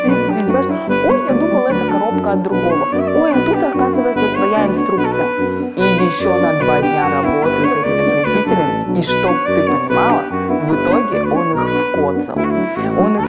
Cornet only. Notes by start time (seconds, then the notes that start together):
Already playing: D5
0.09 B4
0.29 G4
0.49 F#4
0.70 E4
0.89 B4
1.09 C#5
1.28 D5
1.70 B4
1.89 A4
2.50 B4
2.70 C#5
2.92 D5
2.99 E5
3.07 D5
3.32 B4
3.54 G4
3.73 F#4
3.93 E4
4.15 B4
4.35 C#5
4.55 D5
4.67 B4
4.76 C#5
4.98 B4
5.05 A4
5.12 B4
5.79 B4
5.98 C#5
6.19 D5
6.61 B4
6.81 G4
7.02 F#4
7.24 E4
7.44 B4
7.64 C#5
7.83 D5
8.24 B4
8.45 A4
9.07 B4
9.27 C#5
9.46 D5
9.67 C#5
9.89 B4
10.10 G4
10.30 F#4
10.49 E4
10.70 B4
10.92 C#5
11.12 D5
11.24 B4
11.34 C#5
11.55 B4
12.36 E4
12.44 F#4
12.50 E4
12.75 F#4
12.84 G4
12.90 F#4
13.17 A4